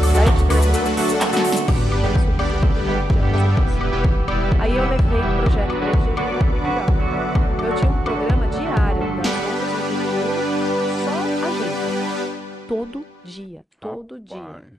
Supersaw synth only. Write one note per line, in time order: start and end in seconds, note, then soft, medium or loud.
0.00 0.12 F#3 medium
0.00 0.12 A3 medium
0.00 0.12 D4 medium
0.00 0.12 F#4 medium
0.00 0.12 A4 loud
0.15 0.30 F#3 loud
0.15 0.30 A3 loud
0.15 0.30 D4 medium
0.15 0.30 F#4 medium
0.15 0.30 A4 loud
0.50 0.83 F#3 medium
0.50 0.83 A3 medium
0.50 0.83 D4 medium
0.50 0.83 F#4 medium
0.50 0.83 B4 loud
0.85 0.95 F#3 medium
0.85 0.95 A3 medium
0.85 0.95 D4 medium
0.85 0.95 F#4 medium
0.85 0.95 A4 medium
0.97 1.30 F#3 medium
0.97 1.30 A3 medium
0.97 1.30 D4 medium
0.97 1.30 F#4 medium
0.97 1.30 A4 medium
1.33 1.49 F#3 medium
1.33 1.49 A3 medium
1.33 1.49 D4 medium
1.33 1.49 F#4 medium
1.33 1.49 A4 medium
1.68 2.01 G3 medium
1.68 2.01 B3 medium
1.68 2.01 D4 medium
1.68 2.01 G4 medium
1.68 2.01 B4 medium
2.03 2.19 G3 loud
2.03 2.19 B3 medium
2.03 2.19 D4 medium
2.03 2.19 G4 medium
2.03 2.19 B4 loud
2.39 2.72 G3 medium
2.39 2.72 B3 medium
2.39 2.72 D4 medium
2.39 2.72 G4 medium
2.39 2.72 D5 medium
2.74 2.95 G3 medium
2.74 2.95 B3 medium
2.74 2.95 D4 medium
2.74 2.95 G4 medium
2.74 2.95 B4 medium
3.10 3.31 G3 medium
3.10 3.31 B3 medium
3.10 3.31 D4 medium
3.10 3.31 G4 medium
3.10 3.31 A4 medium
3.33 3.54 G3 medium
3.33 3.54 B3 medium
3.33 3.54 D4 medium
3.33 3.54 G4 medium
3.33 3.54 E5 medium
3.57 3.90 G3 medium
3.57 3.90 B3 medium
3.57 3.90 E4 medium
3.57 3.90 G4 medium
3.57 3.90 B4 medium
3.92 4.08 G3 loud
3.92 4.08 B3 medium
3.92 4.08 E4 medium
3.92 4.08 G4 medium
3.92 4.08 B4 loud
4.28 4.61 G3 medium
4.28 4.61 B3 medium
4.28 4.61 E4 medium
4.28 4.61 G4 medium
4.28 4.61 D5 medium
4.63 4.84 G3 medium
4.63 4.84 B3 medium
4.63 4.84 E4 medium
4.63 4.84 G4 medium
4.63 4.84 B4 medium
4.99 5.20 G3 medium
4.99 5.20 B3 medium
4.99 5.20 E4 medium
4.99 5.20 G4 medium
4.99 5.20 A4 medium
5.23 5.43 G3 medium
5.23 5.43 B3 medium
5.23 5.43 E4 medium
5.23 5.43 G4 medium
5.23 5.43 E5 medium
5.46 5.79 F#3 medium
5.46 5.79 B3 medium
5.46 5.79 D4 medium
5.46 5.79 F#4 medium
5.46 5.79 B4 medium
5.82 5.97 F#3 medium
5.82 5.97 B3 medium
5.82 5.97 D4 medium
5.82 5.97 F#4 medium
5.82 5.97 B4 loud
6.17 6.50 F#3 medium
6.17 6.50 B3 medium
6.17 6.50 D4 medium
6.17 6.50 F#4 medium
6.17 6.50 D5 medium
6.53 6.73 F#3 medium
6.53 6.73 B3 medium
6.53 6.73 D4 medium
6.53 6.73 F#4 medium
6.53 6.73 B4 medium
6.88 7.09 F#3 medium
6.88 7.09 B3 medium
6.88 7.09 D4 medium
6.88 7.09 F#4 medium
6.88 7.09 A4 medium
7.12 7.32 F#3 medium
7.12 7.32 B3 medium
7.12 7.32 D4 medium
7.12 7.32 F#4 medium
7.12 7.32 E5 medium
7.35 7.68 F#3 medium
7.35 7.68 A3 medium
7.35 7.68 D4 medium
7.35 7.68 F#4 medium
7.35 7.68 A4 medium
7.71 7.86 F#3 medium
7.71 7.86 A3 medium
7.71 7.86 D4 medium
7.71 7.86 F#4 medium
7.71 7.86 A4 loud
8.06 8.39 F#3 medium
8.06 8.39 A3 medium
8.06 8.39 D4 medium
8.06 8.39 F#4 medium
8.06 8.39 B4 medium
8.42 8.51 F#3 medium
8.42 8.51 A3 medium
8.42 8.51 D4 medium
8.42 8.51 F#4 medium
8.42 8.51 A4 medium
8.53 8.86 F#3 medium
8.53 8.86 A3 medium
8.53 8.86 D4 medium
8.53 8.86 F#4 medium
8.53 8.86 A4 medium
8.89 9.05 F#3 medium
8.89 9.05 A3 medium
8.89 9.05 D4 medium
8.89 9.05 F#4 medium
8.89 9.05 A4 medium
9.24 12.22 G3 medium
9.24 12.22 B3 medium
9.24 12.22 D4 medium
9.24 12.22 G4 medium
9.24 12.22 B4 medium